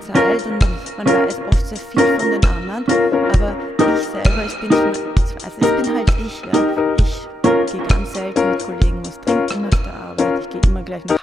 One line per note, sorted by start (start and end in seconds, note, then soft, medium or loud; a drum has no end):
0.15 0.31 C#4 medium
0.15 0.30 C#4 medium
0.15 0.31 F4 medium
0.15 0.32 A#4 loud
0.15 0.31 A#4 loud
0.15 closed hi-hat medium
0.39 closed hi-hat soft
0.61 kick loud
0.61 cross-stick loud
0.61 closed hi-hat medium
0.86 closed hi-hat soft
1.06 1.22 C#4 medium
1.06 1.21 C#4 medium
1.06 1.22 F4 medium
1.06 1.23 A#4 medium
1.06 1.22 A#4 medium
1.06 closed hi-hat medium
1.30 1.39 F4 soft
1.30 1.39 A#4 soft
1.30 closed hi-hat soft
1.52 kick medium
1.52 closed hi-hat medium
1.76 closed hi-hat soft
1.97 2.13 C#4 medium
1.97 2.13 F4 medium
1.97 2.14 A#4 medium
1.97 2.13 A#4 loud
1.97 closed hi-hat medium
2.19 2.33 C#4 medium
2.19 2.33 F4 medium
2.19 2.32 A#4 medium
2.19 closed hi-hat soft
2.42 kick loud
2.42 cross-stick loud
2.42 closed hi-hat medium
2.88 3.04 C#4 medium
2.88 3.05 F4 medium
2.88 3.04 F4 medium
2.88 3.05 A#4 medium
2.88 3.04 A#4 medium
2.88 closed hi-hat medium
3.12 3.26 C#4 medium
3.12 3.27 F4 medium
3.12 3.27 A#4 medium
3.34 kick medium
3.34 closed hi-hat medium
3.79 3.95 D#4 medium
3.79 3.96 G4 loud
3.79 3.95 G4 medium
3.79 3.96 A#4 loud
3.79 closed hi-hat medium
4.03 closed hi-hat soft
4.25 kick loud
4.25 cross-stick loud
4.25 closed hi-hat medium
4.50 closed hi-hat medium
4.70 4.86 D#4 medium
4.70 4.87 G4 medium
4.70 4.86 G4 medium
4.70 4.87 A#4 loud
4.70 4.88 A#4 medium
4.70 closed hi-hat medium
4.94 5.04 G4 soft
4.94 5.04 A#4 soft
4.94 closed hi-hat medium
5.17 kick medium
5.17 closed hi-hat medium
5.40 closed hi-hat soft
5.61 5.78 D#4 medium
5.61 5.77 D#4 medium
5.61 5.78 G4 medium
5.61 5.79 A#4 medium
5.61 5.78 A#4 loud
5.61 closed hi-hat medium
5.84 5.98 D#4 soft
5.84 5.98 G4 medium
5.84 5.97 A#4 medium
5.84 closed hi-hat soft
6.07 kick loud
6.07 cross-stick loud
6.07 closed hi-hat medium
6.53 6.69 D#4 medium
6.53 6.70 G4 medium
6.53 6.69 G4 medium
6.53 6.69 A#4 medium
6.53 6.70 A#4 medium
6.53 closed hi-hat medium
6.77 6.91 D#4 medium
6.77 6.91 G4 medium
6.77 6.92 A#4 medium
6.98 kick medium
6.98 closed hi-hat medium
7.44 7.60 C#4 medium
7.44 7.59 C#4 medium
7.44 7.60 F4 medium
7.44 7.61 F4 medium
7.44 7.60 A#4 medium
7.44 7.61 A#4 medium
7.44 closed hi-hat medium
7.67 closed hi-hat soft
7.89 kick medium
7.89 cross-stick loud
7.89 closed hi-hat medium
8.15 closed hi-hat soft
8.36 8.51 C#4 medium
8.36 8.51 F4 medium
8.36 8.51 A#4 loud
8.36 closed hi-hat medium
8.60 8.69 F4 soft
8.60 8.69 A#4 soft
8.60 closed hi-hat soft
8.82 kick loud
8.82 closed hi-hat medium
9.04 closed hi-hat soft
9.27 9.42 C#4 medium
9.27 9.42 F4 medium
9.27 9.43 A#4 medium
9.27 closed hi-hat medium
9.48 cross-stick medium
9.48 closed hi-hat soft
9.72 kick loud
9.72 cross-stick loud
9.72 closed hi-hat medium
10.18 10.33 C#4 medium
10.18 10.34 F4 medium
10.18 10.34 A#4 medium
10.18 closed hi-hat medium
10.63 kick loud
10.63 closed hi-hat medium
11.08 11.17 D#4 medium
11.08 11.17 G4 medium
11.08 11.17 A#4 medium
11.08 closed hi-hat medium